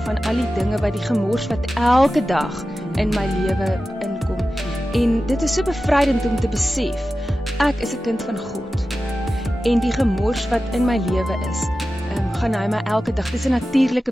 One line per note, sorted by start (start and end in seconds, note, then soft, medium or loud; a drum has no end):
0.00 0.24 D3 medium
0.00 2.38 D3 medium
0.00 0.24 F3 medium
0.00 0.25 A3 medium
0.00 2.38 A3 medium
0.00 0.25 C4 medium
0.00 2.38 C4 medium
0.00 2.06 F4 medium
0.00 4.90 F4 medium
0.00 2.38 D5 medium
0.00 0.81 F5 loud
0.06 0.58 D2 loud
0.06 kick medium
0.06 closed hi-hat medium
0.23 1.11 D3 medium
0.23 1.11 F3 medium
0.23 1.11 A3 medium
0.23 1.12 C4 medium
0.23 1.12 G4 medium
0.23 clap loud
0.23 closed hi-hat medium
0.42 closed hi-hat soft
0.60 1.47 A2 loud
0.60 kick loud
0.60 closed hi-hat medium
0.78 2.05 D5 medium
0.78 kick loud
0.78 closed hi-hat medium
0.97 closed hi-hat medium
1.15 closed hi-hat medium
1.33 closed hi-hat medium
1.50 2.03 D2 loud
1.50 kick loud
1.70 clap loud
1.86 closed hi-hat soft
2.04 2.26 D3 medium
2.04 2.26 F3 medium
2.04 2.27 A3 medium
2.04 2.27 C4 medium
2.04 2.27 F4 medium
2.04 open hi-hat medium
2.40 2.84 F3 medium
2.40 2.84 G3 medium
2.40 4.91 G3 medium
2.40 4.91 A#3 medium
2.40 2.84 A#3 medium
2.40 2.85 D4 medium
2.40 2.85 G4 loud
2.40 4.91 A4 medium
2.40 4.91 G5 medium
2.40 closed hi-hat medium
2.59 closed hi-hat soft
2.77 closed hi-hat medium
2.95 3.47 G1 loud
2.95 kick medium
2.95 closed hi-hat medium
3.12 4.00 F3 medium
3.12 4.00 G3 medium
3.12 4.00 A#3 medium
3.12 4.01 D4 medium
3.12 4.01 A4 medium
3.12 3.69 G5 loud
3.12 clap loud
3.12 closed hi-hat medium
3.31 closed hi-hat soft
3.49 3.84 G2 loud
3.49 kick loud
3.49 closed hi-hat medium
3.66 3.81 F5 loud
3.66 kick loud
3.66 closed hi-hat medium
3.79 3.88 D#5 medium
3.86 4.58 E5 loud
3.86 closed hi-hat medium
4.04 closed hi-hat medium
4.21 4.91 G1 loud
4.21 kick medium
4.21 closed hi-hat medium
4.39 kick loud
4.58 5.09 D5 loud
4.58 clap loud
4.75 closed hi-hat medium
4.93 5.81 G#1 loud
4.93 5.80 E3 medium
4.93 8.16 G#3 medium
4.93 5.80 G#3 medium
4.93 5.81 B3 medium
4.93 5.81 D4 medium
4.93 8.16 G#4 medium
4.93 5.81 G#4 medium
4.93 8.15 B4 medium
4.93 8.16 D5 medium
4.93 8.16 F#5 medium
4.93 kick loud
4.93 open hi-hat medium
5.30 5.69 E5 loud
5.30 closed hi-hat medium
5.48 closed hi-hat soft
5.66 6.59 F#5 loud
5.66 closed hi-hat medium
5.83 6.36 G#1 loud
5.83 kick medium
5.83 closed hi-hat medium
6.01 6.89 E3 medium
6.01 6.89 G#3 medium
6.01 6.90 B3 medium
6.01 6.90 D4 medium
6.01 6.09 A#4 medium
6.01 clap loud
6.01 closed hi-hat medium
6.10 6.93 B4 medium
6.20 closed hi-hat soft
6.38 7.25 G#1 loud
6.38 kick loud
6.38 closed hi-hat medium
6.55 7.84 D5 medium
6.55 kick loud
6.55 closed hi-hat medium
6.75 closed hi-hat medium
6.93 closed hi-hat medium
7.11 closed hi-hat medium
7.29 7.81 G#1 loud
7.29 kick loud
7.48 clap loud
7.64 closed hi-hat medium
7.83 8.05 E3 medium
7.83 8.05 G#3 medium
7.83 8.05 B3 medium
7.83 8.05 D4 medium
7.83 8.05 F#4 medium
7.83 open hi-hat medium
8.18 8.62 G3 medium
8.18 8.63 A3 medium
8.18 11.05 A3 medium
8.18 8.63 C4 medium
8.18 8.63 E4 medium
8.18 10.34 A4 medium
8.18 8.63 A4 loud
8.18 10.34 C5 medium
8.18 10.34 E5 medium
8.18 10.34 G5 medium
8.18 closed hi-hat medium
8.37 closed hi-hat soft
8.55 closed hi-hat medium
8.73 9.25 A1 loud
8.73 kick medium
8.73 closed hi-hat medium
8.91 9.78 G3 medium
8.91 9.78 A3 medium
8.91 9.79 C4 medium
8.91 9.79 E4 medium
8.91 9.79 A4 medium
8.91 9.49 G5 medium
8.91 clap loud
8.91 closed hi-hat medium
9.09 closed hi-hat soft
9.27 9.97 A1 loud
9.27 kick loud
9.27 open hi-hat medium
9.45 9.66 F5 medium
9.45 kick loud
9.45 closed hi-hat medium
9.64 10.39 G5 loud
9.64 closed hi-hat medium
9.82 closed hi-hat medium
10.00 11.04 A1 loud
10.00 kick medium
10.00 closed hi-hat medium
10.18 kick loud
10.35 10.64 G3 medium
10.35 10.65 A3 medium
10.35 10.65 C#4 medium
10.35 10.65 E4 medium
10.35 11.07 A4 medium
10.35 10.65 A4 medium
10.35 11.07 C#5 medium
10.35 10.91 E5 loud
10.35 11.07 G5 medium
10.35 clap loud
10.54 closed hi-hat medium
10.71 10.93 G3 medium
10.71 10.94 A3 medium
10.71 10.94 C#4 medium
10.71 10.94 E4 medium
10.71 10.95 G4 medium
10.71 open hi-hat medium
11.08 11.60 D2 loud
11.08 13.94 D3 medium
11.08 11.52 F3 medium
11.08 11.52 A3 medium
11.08 11.52 C4 medium
11.08 13.94 D4 medium
11.08 11.52 D4 medium
11.08 11.52 A4 medium
11.08 13.94 C5 medium
11.08 13.94 F5 medium
11.08 11.48 C6 loud
11.08 kick loud
11.08 closed hi-hat medium
11.26 closed hi-hat soft
11.44 12.20 A5 loud
11.44 closed hi-hat medium
11.62 12.15 D2 loud
11.62 kick medium
11.62 closed hi-hat medium
11.80 12.67 F3 medium
11.80 12.68 A3 medium
11.80 12.68 C4 medium
11.80 12.68 D4 medium
11.80 11.88 E4 medium
11.80 clap loud
11.80 closed hi-hat medium
11.89 12.72 F4 medium
11.98 closed hi-hat soft
12.16 13.04 A2 loud
12.16 12.37 G5 medium
12.16 kick loud
12.16 closed hi-hat medium
12.34 13.08 F5 medium
12.34 kick loud
12.34 closed hi-hat medium
12.53 closed hi-hat medium
12.71 closed hi-hat medium
12.89 closed hi-hat medium
13.07 13.59 D2 loud
13.07 kick medium
13.26 clap loud
13.43 closed hi-hat medium
13.61 13.83 F3 medium
13.61 13.83 A3 medium
13.61 13.83 C4 medium
13.61 13.84 D4 medium
13.61 13.84 A4 medium
13.61 open hi-hat medium